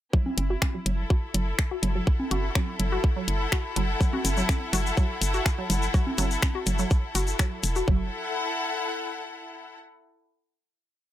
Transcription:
0.13 synth arpeggio sound F#3, string section E4, kick, low conga
0.26 high conga
0.38 fm bass F#1, closed hi-hat, high conga
0.50 synth arpeggio sound F#4
0.62 finger snap, kick, high conga
0.74 synth arpeggio sound F#3
0.86 fm bass F#1, closed hi-hat, low conga
0.97 string section A4
1.10 synth arpeggio sound F#4, kick
1.34 fm bass F#1, synth arpeggio sound F#3, closed hi-hat
1.59 finger snap, kick
1.71 synth arpeggio sound F#4
1.83 fm bass F#1, closed hi-hat, low conga
1.95 synth arpeggio sound F#3
2.05 string section F#5, kick
2.20 high conga
2.31 fm bass F#1, synth arpeggio sound F#4, closed hi-hat, high conga
2.55 synth arpeggio sound F#3, finger snap, kick, high conga
2.80 fm bass F#1, closed hi-hat, low conga
2.92 synth arpeggio sound F#4
3.04 kick
3.16 synth arpeggio sound F#3
3.28 fm bass F#1, closed hi-hat
3.52 synth arpeggio sound F#4, finger snap, kick
3.76 fm bass F#1, synth arpeggio sound F#3, closed hi-hat
4.01 kick, low conga, shaker
4.13 synth arpeggio sound F#4, high conga
4.25 fm bass F#1, closed hi-hat, high conga, shaker
4.37 synth arpeggio sound F#3, shaker
4.49 finger snap, kick, high conga, shaker
4.73 fm bass F#1, synth arpeggio sound F#4, closed hi-hat, low conga, shaker
4.86 shaker
4.97 synth arpeggio sound F#3, kick, shaker
5.21 fm bass F#1, closed hi-hat, shaker
5.34 synth arpeggio sound F#4, shaker
5.46 finger snap, kick, shaker
5.58 synth arpeggio sound F#3
5.70 fm bass F#1, closed hi-hat, low conga, shaker
5.82 shaker
5.94 synth arpeggio sound F#4, kick, low conga, shaker
6.07 high conga
6.18 fm bass F#1, synth arpeggio sound F#3, closed hi-hat, high conga, shaker
6.31 shaker
6.42 finger snap, kick, high conga, shaker
6.55 synth arpeggio sound F#4
6.66 fm bass F#1, closed hi-hat, low conga, shaker
6.79 synth arpeggio sound F#3, shaker
6.91 kick, shaker
7.15 fm bass F#1, synth arpeggio sound F#4, closed hi-hat, shaker
7.27 shaker
7.39 synth arpeggio sound F#3, finger snap, kick, shaker
7.63 fm bass E1, closed hi-hat, shaker
7.76 synth arpeggio sound F#4, shaker
7.88 fm bass F#1, synth arpeggio sound F#3, string section E4, kick
7.95 string section A4
8.03 string section F#5

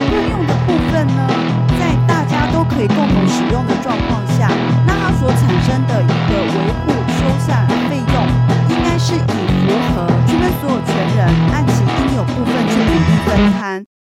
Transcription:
0.07 distorted electric guitar E2 B2 E3, transistor combo organ G#4 B4, kick, crash
0.12 transistor combo organ E5
0.28 distorted electric guitar E2 B2, kick, closed hi-hat
0.48 distorted electric guitar E2 B2, snare, closed hi-hat
0.68 distorted electric guitar E2 B2 E3, closed hi-hat
0.78 kick
0.88 distorted electric guitar E2 B2, kick, closed hi-hat
1.08 distorted electric guitar E2 B2, closed hi-hat
1.28 distorted electric guitar E2 B2 E3, snare, closed hi-hat
1.48 distorted electric guitar E2 B2, closed hi-hat
1.68 distorted electric guitar E2 B2 E3, kick, closed hi-hat
1.89 distorted electric guitar E2 B2, kick, closed hi-hat
2.08 distorted electric guitar E2 B2, snare, closed hi-hat
2.29 distorted electric guitar E2 B2 E3, transistor combo organ D#5, closed hi-hat
2.40 kick
2.50 distorted electric guitar E2 B2, transistor combo organ E5, kick, closed hi-hat
2.70 distorted electric guitar E2 B2, transistor combo organ F#5, closed hi-hat
2.89 distorted electric guitar G#2 D#3 G#3, transistor combo organ G#5, snare, closed hi-hat
3.08 distorted electric guitar F#2 C#3 F#3, kick, closed hi-hat
3.14 transistor combo organ C#6
3.29 distorted electric guitar E2 B2 E3, transistor combo organ B4 E5 G#5, closed hi-hat
3.49 distorted electric guitar E2 B2, kick, closed hi-hat
3.69 distorted electric guitar E2 B2, snare, closed hi-hat
3.88 distorted electric guitar E2 B2 E3, closed hi-hat
4.00 kick
4.10 distorted electric guitar E2 B2, kick, closed hi-hat
4.29 distorted electric guitar E2 B2, closed hi-hat
4.48 distorted electric guitar E2 B2 E3, snare, closed hi-hat
4.69 distorted electric guitar E2 B2, closed hi-hat
4.88 distorted electric guitar E2 B2 E3, kick, closed hi-hat
5.09 distorted electric guitar E2 B2, kick, closed hi-hat
5.28 distorted electric guitar E2 B2, snare, closed hi-hat
5.48 distorted electric guitar E2 B2 E3, closed hi-hat
5.58 kick
5.68 distorted electric guitar E2 B2, kick, closed hi-hat
5.88 distorted electric guitar E2 B2, closed hi-hat
6.08 distorted electric guitar E2 B2 E3, snare, closed hi-hat
6.28 distorted electric guitar A2 E3 A3, kick, closed hi-hat
6.48 distorted electric guitar E2 B2 E3, transistor combo organ B4 E5 G#5, closed hi-hat, shaker
6.68 distorted electric guitar E2 B2, kick, closed hi-hat, shaker
6.88 distorted electric guitar E2 B2, snare, closed hi-hat, shaker
7.08 distorted electric guitar E2 B2 E3, closed hi-hat, shaker
7.19 kick
7.28 distorted electric guitar E2 B2, kick, closed hi-hat, shaker
7.48 distorted electric guitar E2 B2, closed hi-hat, shaker
7.69 distorted electric guitar E2 B2 E3, snare, closed hi-hat, shaker
7.88 distorted electric guitar E2 B2, closed hi-hat
8.07 distorted electric guitar E2 B2 E3, kick, closed hi-hat, shaker
8.28 distorted electric guitar E2 B2, kick, closed hi-hat, shaker
8.48 distorted electric guitar E2 B2, snare, closed hi-hat, shaker
8.69 distorted electric guitar E2 B2 E3, closed hi-hat, shaker
8.79 kick
8.89 distorted electric guitar E2 B2, kick, closed hi-hat, shaker
9.09 distorted electric guitar E2 B2, closed hi-hat, shaker
9.28 distorted electric guitar G#2 D#3 G#3, snare, closed hi-hat, shaker
9.48 distorted electric guitar F#2 C#3 F#3, kick, closed hi-hat, shaker
9.68 distorted electric guitar E2 B2 E3, transistor combo organ G#4 B4 E5, closed hi-hat, shaker
9.89 distorted electric guitar E2 B2, kick, closed hi-hat, shaker
10.08 distorted electric guitar E2 B2, snare, closed hi-hat, shaker
10.28 distorted electric guitar E2 B2 E3, closed hi-hat, shaker
10.39 kick
10.48 distorted electric guitar E2 B2, kick, closed hi-hat, shaker
10.68 distorted electric guitar E2 B2, closed hi-hat, shaker
10.87 distorted electric guitar E2 B2 E3, snare, closed hi-hat, shaker
11.08 distorted electric guitar E2 B2, closed hi-hat, shaker
11.27 distorted electric guitar E2 B2 E3, kick, closed hi-hat, shaker
11.48 distorted electric guitar E2 B2, kick, closed hi-hat, shaker
11.67 distorted electric guitar E2 B2, snare, closed hi-hat, shaker
11.86 distorted electric guitar E2 B2 E3, closed hi-hat, shaker
11.98 kick
12.08 distorted electric guitar E2 B2, kick, closed hi-hat, shaker
12.27 distorted electric guitar E2 B2, closed hi-hat, shaker
12.45 distorted electric guitar E2 B2 E3, snare, shaker
12.66 distorted electric guitar A2 E3 A3, snare, shaker
12.78 snare
12.87 distorted electric guitar E2 E3, transistor combo organ G#4 B4 E5, kick, crash, shaker
12.98 distorted electric guitar E2
13.07 distorted electric guitar E2, open hi-hat, shaker
13.18 distorted electric guitar E2
13.26 snare, open hi-hat, shaker
13.36 distorted electric guitar G#2 G#3, kick
13.46 muted distorted electric guitar stroke, open hi-hat, shaker

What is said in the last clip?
共用的部分呢，在大家都可以共同使用的状况下。那它所产生的一个维护修缮的费用，应该是以符合区分所有权人按其应有部分去比例分摊，